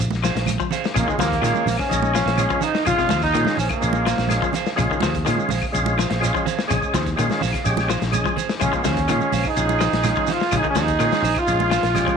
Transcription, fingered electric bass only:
0.00 0.30 A#1 medium
0.35 0.55 A#1 medium
0.96 1.06 A#1 loud
1.18 1.39 D#2 medium
1.41 1.52 A#2 medium
1.66 1.76 A#1 medium
1.92 2.22 A#1 medium
2.26 2.46 A#1 medium
2.87 2.97 A#1 medium
3.11 3.31 D#2 medium
3.34 3.45 A#2 medium
3.58 3.68 A#1 medium
3.83 4.13 A#1 medium
4.19 4.39 A#1 medium
4.79 4.89 A#1 loud
5.03 5.23 D#2 medium
5.28 5.37 A#2 medium
5.51 5.61 A#1 medium
5.75 6.05 A#1 medium
6.11 6.31 A#1 medium
6.71 6.80 A#1 loud
6.94 7.14 D#2 loud
7.18 7.28 A#2 medium
7.43 7.53 A#1 medium
7.66 7.96 A#1 medium
8.02 8.22 A#1 medium
8.61 8.71 A#1 loud
8.73 muted fingered electric bass stroke soft
8.86 9.06 D#2 medium
9.09 9.19 A#2 medium
9.34 9.43 A#1 medium
9.57 9.87 A#1 medium
9.93 10.13 A#1 medium
10.53 10.62 A#1 medium
10.75 10.96 D#2 medium
10.99 11.09 A#2 medium
11.22 11.33 A#1 medium
11.48 11.78 A#1 medium
11.83 12.04 A#1 medium

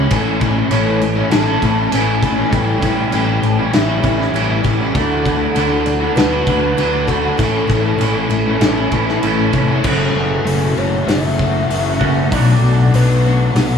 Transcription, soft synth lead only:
0.71 1.28 C#5 loud
1.30 1.93 A5 loud
1.91 2.55 G#5 loud
2.54 3.73 G5 loud
3.74 4.61 E5 medium
4.97 6.17 A4 loud
6.15 7.09 B4 loud
7.07 9.23 A4 loud
9.84 10.79 A4 medium
10.78 11.09 C#5 loud
11.08 12.35 E5 loud
12.33 12.96 D5 loud
12.95 13.56 B4 medium

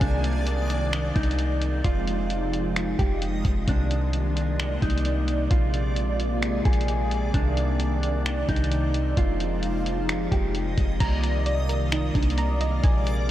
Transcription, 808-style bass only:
0.01 1.12 C2 loud
1.16 1.82 C2 loud
1.84 2.95 F1 loud
2.99 3.43 F1 loud
3.45 3.67 F1 loud
3.68 4.78 C2 loud
4.82 5.48 C2 loud
5.51 6.61 A#1 loud
6.65 7.31 A#1 loud
7.34 8.45 C2 loud
8.49 9.15 C2 loud
9.17 10.28 F1 loud
10.32 10.76 F1 loud
10.78 11.00 F1 loud
11.01 12.11 C2 loud
12.15 12.81 C2 loud
12.84 13.30 A#1 loud

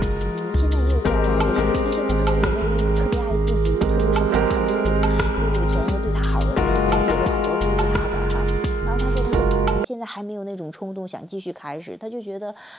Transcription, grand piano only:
0.00 1.05 G#3 medium
0.00 1.08 F4 medium
0.00 1.07 F#4 medium
0.00 1.06 A#4 medium
1.05 1.53 G#3 medium
1.05 1.54 C4 medium
1.05 1.54 G4 medium
1.05 1.54 A#4 medium
1.56 3.77 G#3 medium
1.56 3.77 C4 medium
1.56 3.78 G4 medium
1.56 3.78 A#4 medium
3.81 4.29 G#3 medium
3.81 4.30 C4 medium
3.81 4.30 G4 medium
3.81 4.30 A#4 medium
4.32 6.53 G#3 medium
4.32 6.53 C4 medium
4.32 6.54 G4 medium
4.32 6.54 A#4 medium
6.56 7.05 G#3 medium
6.56 7.05 F4 medium
6.56 7.06 F#4 medium
6.56 7.06 A#4 loud
7.08 9.28 G#3 medium
7.08 9.29 F4 medium
7.08 9.29 F#4 medium
7.08 9.30 A#4 medium
9.33 9.81 G#3 medium
9.33 9.81 F4 medium
9.33 9.82 F#4 medium
9.33 9.82 A#4 medium

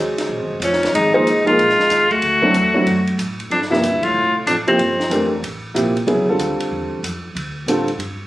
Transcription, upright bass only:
0.00 0.28 C#2 medium
0.29 0.39 A#1 medium
0.39 0.49 G#1 medium
0.50 0.59 D#1 medium
0.60 0.92 F1 medium
0.93 1.24 G#1 medium
1.24 1.56 C2 medium
1.57 1.77 A#1 medium
1.90 2.21 D#2 medium
2.22 2.53 D2 medium
2.54 2.85 E2 medium
2.86 3.17 F#2 medium
3.18 3.49 A2 medium
3.50 3.81 G2 medium
3.82 4.13 D2 medium
4.14 4.45 C2 medium
4.46 4.65 A1 medium
4.67 muted upright bass stroke soft
4.78 5.09 G1 medium
5.10 5.41 F1 medium
5.43 5.74 A1 medium
5.75 6.06 A#1 medium
6.07 6.19 C2 medium
6.17 6.28 G1 medium
6.29 6.39 F1 medium
6.39 6.58 D2 medium
6.59 muted upright bass stroke soft
6.71 7.02 E2 medium
7.03 7.34 F2 medium
7.35 7.66 D2 medium
7.66 7.97 A2 medium
7.98 8.27 G2 medium

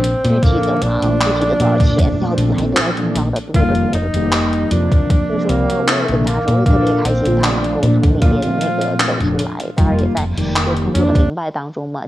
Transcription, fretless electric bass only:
0.00 0.13 A#1 medium
0.25 0.38 A#2 loud
0.82 0.97 A#1 medium
1.02 1.52 A#1 medium
1.60 2.00 A#2 medium
1.98 2.14 F1 medium
2.38 2.53 A#1 loud
2.58 2.72 A#1 medium
3.15 3.31 A#1 medium
3.54 3.84 F1 medium
3.93 4.08 F1 medium
4.14 4.63 F1 medium
4.71 4.86 F2 medium
5.49 5.64 C2 medium
6.09 6.37 A#1 medium
6.48 6.61 A#2 loud
7.05 7.20 A#1 medium
7.25 7.75 A#1 medium
7.83 7.98 A#2 medium
8.22 8.37 A#2 medium
9.20 9.34 F1 medium
9.78 10.07 F1 medium
10.17 10.32 F1 medium
10.37 10.87 F1 medium
10.95 11.10 F2 medium

